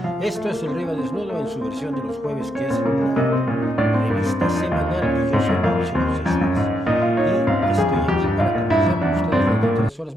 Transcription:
<<
  \new Staff \with { instrumentName = "Grand piano" } { \time 4/4 \key bes \minor \tempo 4 = 97 << { f''2.~ f''8 r8 | des''4 ees''4 d''4 c''4 | des''4 f''2 ees''8 des''8 | f''2 e''4 d''4 | } \\ { f8 a16 bes16 c'16 des'16 c'16 bes16 a16 bes16 c'16 des'16 c'16 bes16 a16 c'16 | des'16 c'16 bes16 aes16 bes16 c'16 des'16 ees'16 d'16 c'16 bes16 c'16 d'16 ees'16 f'16 ees'16 | des'8 c'8 bes8 c'8 des'4 ees'16 f'16 ees'16 des'16 | c'16 f'16 aes'8 g'8 f'8 e'8 d'8 c'8 bes8 | } >> }
  \new Staff \with { instrumentName = "Grand piano" } { \clef bass \time 4/4 \key bes \minor r1 | r16 bes,16 des8 c8 bes,8 a,8 g,8 f,8 ees,8 | bes,8 aes,16 ges,16 f,8 ees,8 f,16 ges,16 aes,8 bes,4 | aes,16 g,16 f,16 ees,16 f,16 g,16 aes,16 bes,16 g,16 f,16 e,16 f,16 g,16 a,16 bes,16 a,16 | }
>>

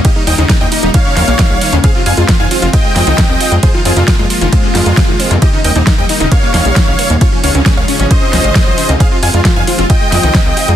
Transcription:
<<
  \new Staff \with { instrumentName = "Supersaw synth" } { \time 4/4 \key f \minor \tempo 4 = 134 <g' ees''>16 ees'16 <ees'' g''>16 ees'16 ees'16 <ees'' g''>16 ees'16 ees'16 <des'' f''>4.~ <des'' f''>16 r16 | <aes' f''>16 f'16 <f'' aes''>16 f'16 f'16 <f'' aes''>16 f'16 f'16 <ees'' g''>4.~ <ees'' g''>16 r16 | <aes' c''>16 f'16 <f' aes'>16 f'16 f'16 <aes f'>16 f'16 f'16 <aes f'>4.~ <aes f'>16 r16 | <g' ees''>16 ees'16 <ees'' g''>16 ees'16 ees'16 <ees'' g''>16 ees'16 ees'16 <des'' f''>4.~ <des'' f''>16 r16 |
<f' des''>16 des'16 <des'' f''>16 des'16 des'16 <des'' f''>16 des'16 des'16 <c'' ees''>4.~ <c'' ees''>16 r16 | <aes' f''>16 f'16 <f'' aes''>16 f'16 f'16 <f'' aes''>16 f'16 f'16 <ees'' g''>4.~ <ees'' g''>16 r16 | }
  \new Staff \with { instrumentName = "Analog synth pad" } { \time 4/4 \key f \minor << { <g ees'>1 | <aes f'>1~ | <aes f'>1 | <g ees'>1 |
<des des' ees' aes'>1 | aes1 | } \\ { bes1 | c'1 | bes1 | bes1 |
f'1 | c'1 | } >> }
  \new Staff \with { instrumentName = "Synth pluck" } { \clef bass \time 4/4 \key f \minor ees'16 g16 ees16 des16 bes16 bes,16 ees'16 g16 ees16 des16 bes16 bes,16 ees'16 g16 ees16 des16 | c'16 c16 f'16 aes16 f16 ees16 c'16 c16 f'16 aes16 f16 ees16 c'16 c16 f'16 aes16 | f16 ees16 c'16 c16 f'16 aes16 f16 ees16 c'16 c16 f'16 aes16 f16 ees16 c'16 c16 | r16 des16 bes16 bes,16 ees'16 g16 ees16 des16 bes16 bes,16 ees'16 g16 ees16 des16 bes16 bes,16 |
des'16 f16 des16 c16 aes16 aes,16 des'16 f16 des16 c16 aes16 aes,16 des'16 f16 des16 c16 | c'16 c16 f'16 aes16 f16 ees16 c'16 c16 f'16 aes16 f16 ees16 r16 c16 f'16 aes16 | }
  \new Staff \with { instrumentName = "Analog synth bass" } { \clef bass \time 4/4 \key f \minor r8 ees,16 ees,16 r16 ees,16 r16 ees,,16 r8 ees,16 bes,,16 r16 bes,,16 r16 ees,16 | r8 f,16 f,16 r16 f,16 r16 f,,16 r8 f,16 c,16 r16 c,16 r16 f,16 | r8 f,16 f,16 r16 f,16 r16 f,,16 r8 f,16 f,16 r16 f,,16 r16 f,16 | r8 ees,16 ees,16 r16 ees,16 r16 ees,,16 r8 ees,16 bes,,16 r16 bes,,16 r16 ees,16 |
r8 des,16 des,16 r16 des,16 r16 aes,,16 r8 des,16 aes,,16 r16 aes,,16 r16 des,16 | r8 f,16 f,16 r16 f,16 r16 f,,16 r8 f,16 c,16 r16 c,16 r16 f,16 | }
  \new DrumStaff \with { instrumentName = "Drums" } \drummode { \time 4/4 <hh bd cymr>8 hho16 hh16 <hh bd cymr sn>8 hho16 hh16 <hh bd cymr>8 <hho sn>16 hh16 <hh bd cymr sn>8 hho16 hh16 | <hh bd cymr>8 hho16 hh16 <hh bd cymr sn>8 hho16 hh16 <hh bd cymr>8 <hho sn>16 hh16 <hh bd cymr sn>8 hho16 hh16 | <hh bd cymr>8 hho16 hh16 <hh bd cymr sn>8 hho16 hh16 <hh bd cymr>8 <hho sn>16 hh16 <hh bd cymr sn>8 hho16 hh16 | <hh bd cymr>8 hho16 hh16 <hh bd cymr sn>8 hho16 hh16 <hh bd cymr>8 <hho sn>16 hh16 <hh bd cymr sn>8 hho16 hh16 |
<hh bd cymr>8 hho16 hh16 <hh bd cymr sn>8 hho16 hh16 <hh bd cymr>8 <hho sn>16 hh16 <hh bd cymr sn>8 hho16 hh16 | <hh bd cymr>8 hho16 hh16 <hh bd cymr sn>8 hho16 hh16 <hh bd cymr>8 <hho sn>16 hh16 <hh bd cymr sn>8 hho16 hh16 | }
>>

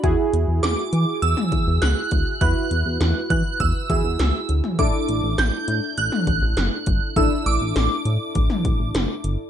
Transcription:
<<
  \new Staff \with { instrumentName = "Synth bell" } { \time 4/4 \key e \dorian \tempo 4 = 101 r4 d'''4 e'''4 fis'''4 | fis'''4. fis'''8 e'''8 e'''4 r8 | d'''4 g'''4 fis'''2 | e'''8 d'''2. r8 | }
  \new Staff \with { instrumentName = "Synth keys" } { \time 4/4 \key e \dorian <e' fis' gis'>1 | <e' fis' b'>2~ <e' fis' b'>8 <e' fis' gis'>4. | <d' e' a'>1 | <d' e' a'>1 | }
  \new Staff \with { instrumentName = "Analog synth bass" } { \clef bass \time 4/4 \key e \dorian e,16 r16 e,16 e,16 e,16 r16 e16 r16 e,16 r16 e,16 e,16 cis,16 r16 d,16 r16 | e,16 r16 e,16 e,16 e,16 r16 e16 r16 e,16 r16 e,16 e,16 cis,16 r16 d,16 r16 | a,,16 r16 a,,16 a,,16 a,,16 r16 a,16 r16 a,,16 r16 a,,16 a,,16 fis,,16 r16 g,,16 r16 | a,,16 r16 a,,16 a,,16 a,,16 r16 a,16 r16 a,,16 r16 a,,16 a,,16 fis,,16 r16 g,,16 r16 | }
  \new DrumStaff \with { instrumentName = "Drums" } \drummode { \time 4/4 <hh bd>8 hh8 <hh sn>8 hh8 hh16 toml16 <hh bd>8 <hh sn>8 <hh bd>8 | <hh bd>8 hh8 <hh sn>8 <hh bd>8 <hh bd>8 <hh bd>8 <hh sn>8 hh16 toml16 | <hh bd>8 hh8 <hh sn>8 hh8 hh16 toml16 <hh bd>8 <hh sn>8 <hh bd>8 | <hh bd>8 hh8 <hh sn>8 hh8 <hh bd>16 toml16 <hh bd>8 <hh sn>8 hh8 | }
>>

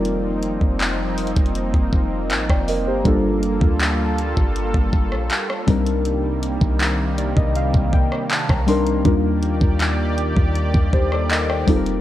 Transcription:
<<
  \new Staff \with { instrumentName = "Synth keys" } { \time 4/4 \key ees \lydian \tempo 4 = 80 << { r2. r16 <d'' g''>16 <bes' ees''>16 <g' c''>16~ | <g' c''>16 r2. r8. | r4. d''16 ees''16 f''8 g''8 a''16 bes''16 c'''8 | r2 r8 <g' c''>16 <a' d''>16 <bes' ees''>16 <d'' g''>8 r16 | } \\ { <g c' ees' f' bes'>4. r2 r8 | <g bes d' f' a'>2 r4. <g c' d' ees' bes'>8~ | <g c' d' ees' bes'>4. r2 <g c' d' ees' bes'>8 | <g d' ees' f' bes'>2 r4. <g c' ees' f' a' bes'>8 | } >> }
  \new Staff \with { instrumentName = "Analog synth pad" } { \time 4/4 \key ees \lydian << { <f c' ees'>1 | <g f' a'>2.~ <g f' a'>8 <c g bes>8~ | <c g bes>1 | <ees d''>2.~ <ees d''>8 <f c' ees'>8 | } \\ { bes1~ | bes2.~ bes8 ees8~ | ees1 | g'2.~ g'8 bes'8 | } >> }
  \new Staff \with { instrumentName = "808-style bass" } { \clef bass \time 4/4 \key ees \lydian f,,8. f,,4 f,,8 f,,8. a,,16 f,,8 g,,16 | g,,8. d,4 g,,8 g,,8 bes,,16 r8 c,8~ | c,8. c,4 c,8 c,8 r8 c,8. | ees,8. ees,4 ees,8 ees,4~ ees,16 f,,8 | }
  \new DrumStaff \with { instrumentName = "Drums" } \drummode { \time 4/4 hh8 hh16 bd16 <hc hh>8 <hh hho>32 hh32 <hh bd>32 hh32 hh16 bd16 bd8 <hc hh>16 <bd ss>16 hho8 | <hh bd>8 hh16 bd16 <hc hh>8 hh16 bd16 hh16 bd16 bd16 ss16 <hc hh>16 ss16 <hh hho bd>16 hh16 | hh8 hh16 bd16 <hc hh>8 hh16 bd16 hh16 bd16 bd16 ss16 <hc hh>16 <bd ss>16 <hh hho>16 hh16 | <hh bd>8 hh16 bd16 <hc hh>8 hh16 bd16 hh16 bd16 bd16 ss16 <hc hh>16 ss16 <hh hho bd>16 hh16 | }
>>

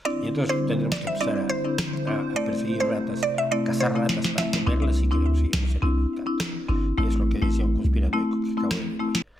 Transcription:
<<
  \new Staff \with { instrumentName = "Synth pluck" } { \time 4/4 \key c \mixolydian \tempo 4 = 104 d''8 r16 c''16 r8 d''16 e''16 d''16 r16 c''16 r4 r16 | d''8 r16 c''16 r8 d''16 e''16 d''16 r16 c''16 r8. e''16 r16 | r1 | r1 | }
  \new Staff \with { instrumentName = "Marimba" } { \time 4/4 \key c \mixolydian <c' d' e'>8. <c' d' e'>16 r4 <c' d' e'>16 r8 <c' d' e'>16 r8 <c' d' e'>16 r16 | <a c' e'>8. <a c' e'>16 r4 <a c' e'>16 r8 <a c' e'>16 r8 <a c' e'>16 r16 | <c' d' e'>8. <c' d' e'>16 r4 <c' d' e'>16 r8 <c' d' e'>16 r8 <c' d' e'>16 r16 | <a c' e'>8. <a c' e'>16 r4 <a c' e'>16 r8 <a c' e'>16 r8 <a c' e'>16 r16 | }
  \new Staff \with { instrumentName = "Analog synth pad" } { \clef bass \time 4/4 \key c \mixolydian << { <e' c''>1~ | <e' c''>1 | r1 | r1 | } \\ { <d g>1 | <c a>1 | r1 | r1 | } >> }
  \new Staff \with { instrumentName = "Sub bass" } { \clef bass \time 4/4 \key c \mixolydian r1 | r1 | c,8. d,8. c,8 c,8 r4 g,,8 | a,,8. a,,8. c,8 r2 | }
  \new DrumStaff \with { instrumentName = "Drums" } \drummode { \time 4/4 r4 r8 sn8 r4 <ss sn>4 | r4 r4 r4 sn16 sn16 sn16 sn16 | r4 r8 sn8 r4 <ss sn>4 | r4 r4 r4 <ss sn>8. sn16 | }
>>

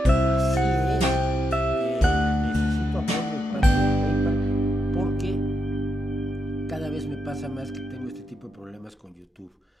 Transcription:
<<
  \new Staff \with { instrumentName = "Pedal steel guitar" } { \time 4/4 \key g \major \tempo 4 = 52 e''8 fis''8 g''8 e''8 fis''4. g''8~ | g''1 | }
  \new Staff \with { instrumentName = "Upright piano" } { \time 4/4 \key g \major c'4 <g' c'' e''>4 d'4 <a' d'' fis''>8 <g, d b d' g' d''>8~ | <g, d b d' g' d''>1 | }
  \new Staff \with { instrumentName = "Vibraphone" } { \time 4/4 \key g \major e'8 <c' e' g'>8 c'8 g'8 a4. <b d' g'>8~ | <b d' g'>1 | }
  \new Staff \with { instrumentName = "Fingered electric bass" } { \clef bass \time 4/4 \key g \major c,2 d,8 d,8 r8 g,,8~ | g,,1 | }
  \new DrumStaff \with { instrumentName = "Drums" } \drummode { \time 4/4 <bd cymr>8 cymr8 <cymr sn>8 cymr8 <bd cymr>8 cymr8 <cymr sn>8 <cymc bd>8 | r4 r4 r4 r4 | }
>>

